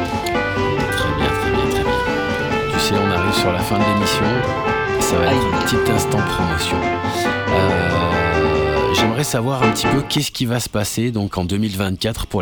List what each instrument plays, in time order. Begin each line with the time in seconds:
0.01 tine electric piano F#2, clean electric guitar A4
0.12 snare, low conga, low agogo, shekere
0.23 clean electric guitar F4, shekere
0.35 tine electric piano G2, steel-string acoustic guitar B3 D4 G4, alto saxophone B4, clean electric guitar D5, kick, snare, low agogo, shekere
0.55 steel-string acoustic guitar B3 D4 G4, alto saxophone G4, clean electric guitar B4, snare, shekere
0.66 steel-string acoustic guitar G4, high conga
0.70 steel-string acoustic guitar D4
0.77 tine electric piano G2, clean electric guitar A4, alto saxophone B4, kick, snare, low agogo, shekere
0.89 clean electric guitar G4, snare, high conga
0.99 steel-string acoustic guitar B3 D4 G4, alto saxophone C5, snare, low conga, shekere
1.10 clean electric guitar A4
1.20 tine electric piano G2, clean electric guitar G4, alto saxophone A4, kick, snare, low agogo, shekere
1.42 tine electric piano G2, steel-string acoustic guitar B3 D4 G4, clean electric guitar G4, alto saxophone G4, shekere
1.53 steel-string acoustic guitar D4 G4, clean electric guitar A4, snare, low agogo
1.64 steel-string acoustic guitar B3 D4 G4, kick, snare, shekere
1.75 tine electric piano D2, clean electric guitar G4
1.85 clean electric guitar B4, alto saxophone B4, snare, low conga, low agogo
1.98 shekere
2.06 tine electric piano D2, steel-string acoustic guitar F3 A3 D4 A4, clean electric guitar A4, kick, snare, low agogo, shekere
2.18 clean electric guitar G4
2.28 steel-string acoustic guitar F3 A4, muted steel-string acoustic guitar stroke, snare, shekere
2.39 steel-string acoustic guitar A3 D4 A4, clean electric guitar A4, high conga
2.50 tine electric piano D2, clean electric guitar A4, alto saxophone A4, kick, snare, low agogo, shekere
2.61 snare, high conga
2.72 steel-string acoustic guitar F3 A3 D4 A4, clean electric guitar G4, alto saxophone A4, snare, low conga, shekere
2.84 clean electric guitar A4, shekere
2.93 tine electric piano D2, alto saxophone A4, kick, snare, low agogo, shekere
3.05 clean electric guitar G4, high conga
3.15 tine electric piano D2, steel-string acoustic guitar A3 D4 A4, alto saxophone F4, clean electric guitar A4, muted steel-string acoustic guitar stroke, shekere
3.26 steel-string acoustic guitar A3 D4 A4, snare, low agogo
3.36 steel-string acoustic guitar F3 A3 D4 A4, clean electric guitar F4, kick, snare, low conga, shekere
3.48 tine electric piano A2, clean electric guitar A4
3.58 snare, low conga, low agogo, shekere
3.70 clean electric guitar F4, snare, shekere
3.79 steel-string acoustic guitar G3 C4 E4 G4, alto saxophone C5, transistor combo organ E5 G5 C6, clean electric guitar E5, kick, snare, low agogo, shekere
4.01 steel-string acoustic guitar G3 C4 E4 G4, alto saxophone A4, clean electric guitar C5, snare, shekere
4.13 steel-string acoustic guitar C4 E4, muted steel-string acoustic guitar stroke, high conga
4.22 tine electric piano C2, clean electric guitar A4, alto saxophone B4, kick, snare, low agogo, shekere
4.34 clean electric guitar G4, snare, high conga
4.43 steel-string acoustic guitar G3 C4, alto saxophone C5, low conga, shekere
4.47 steel-string acoustic guitar E4 G4
4.57 clean electric guitar A4
4.64 tine electric piano C2, clean electric guitar G4, alto saxophone A4, kick, snare, low agogo, shekere
4.86 tine electric piano C2, steel-string acoustic guitar G3 C4, alto saxophone G4, clean electric guitar G4, shekere
4.91 steel-string acoustic guitar E4 G4
4.98 steel-string acoustic guitar C4 E4 G4, clean electric guitar A4, snare, low agogo
5.09 steel-string acoustic guitar G3 C4 E4 G4, kick, snare, shekere
5.20 tine electric piano G2, clean electric guitar G4
5.29 alto saxophone G4, clean electric guitar B4, snare, low conga, low agogo, shekere
5.42 snare, shekere
5.52 tine electric piano F2, steel-string acoustic guitar F3 C4 F4 A4, alto saxophone F4, clean electric guitar A4, transistor combo organ F5 A5, kick, snare, low agogo, shekere
5.65 clean electric guitar G4
5.72 steel-string acoustic guitar F3 C4 F4, alto saxophone G4, snare, shekere
5.77 steel-string acoustic guitar A4
5.85 steel-string acoustic guitar C4 F4 A4, clean electric guitar F4, high conga
5.96 tine electric piano F2, clean electric guitar A4, kick, snare, low agogo, shekere
6.07 snare, high conga
6.17 steel-string acoustic guitar F3 C4 F4 A4, alto saxophone F4, clean electric guitar G4, low conga, shekere
6.29 clean electric guitar A4
6.39 tine electric piano F2, kick, snare, low agogo, shekere
6.50 clean electric guitar G4
6.60 tine electric piano F2, steel-string acoustic guitar F3 C4 F4 A4, clean electric guitar A4, shekere
6.71 steel-string acoustic guitar C4 F4 A4, snare, low agogo
6.82 steel-string acoustic guitar F3 C4 F4 A4, clean electric guitar F4, kick, snare, shekere
6.93 tine electric piano F#2, clean electric guitar A4
7.03 snare, low conga, low agogo, shekere
7.15 clean electric guitar F4, snare, shekere
7.25 tine electric piano G2, steel-string acoustic guitar B3 D4 G4, alto saxophone B4, clean electric guitar D5, transistor combo organ G5 B5 D6, kick, snare, low agogo, shekere
7.47 steel-string acoustic guitar B3 D4 G4, alto saxophone G4, clean electric guitar B4, snare, shekere
7.57 steel-string acoustic guitar D4 G4, high conga
7.68 tine electric piano G2, clean electric guitar A4, alto saxophone B4, kick, snare, low agogo, shekere
7.80 clean electric guitar G4, snare, high conga
7.90 steel-string acoustic guitar B3 D4 G4, alto saxophone C5, snare, low conga, shekere
8.01 clean electric guitar A4
8.11 tine electric piano G2, clean electric guitar G4, alto saxophone A4, kick, snare, low agogo, shekere
8.33 tine electric piano G2, steel-string acoustic guitar B3 D4 G4, clean electric guitar G4, alto saxophone G4, shekere
8.44 steel-string acoustic guitar G4, clean electric guitar A4, snare, low agogo
8.49 steel-string acoustic guitar D4
8.54 steel-string acoustic guitar B3 D4, kick, snare, shekere
8.58 steel-string acoustic guitar G4
8.66 tine electric piano A2, clean electric guitar G4
8.76 clean electric guitar B4, snare, low conga, low agogo, shekere
8.87 snare, shekere
8.97 tine electric piano D2, steel-string acoustic guitar A3 D4 F4, clean electric guitar F4 A4 D5, alto saxophone A4, transistor combo organ F5 A5, kick, snare, low conga, low agogo, shekere
9.62 tine electric piano D2, steel-string acoustic guitar A3 D4 F4, clean electric guitar F4 A4 D5, alto saxophone A4, kick, snare, low conga, low agogo, shekere
9.84 tine electric piano D2, steel-string acoustic guitar A3 D4 F4, clean electric guitar F4 A4 D5, alto saxophone A4, kick, snare, low conga, low agogo, shekere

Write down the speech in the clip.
Très bien, très bien, très bien. Tu sais, on arrive sur la fin de l'émission. Ça va être le petit instant promotion. Euh, J'aimerais savoir un petit peu qu'est-ce qui va se passer donc en 2024 pour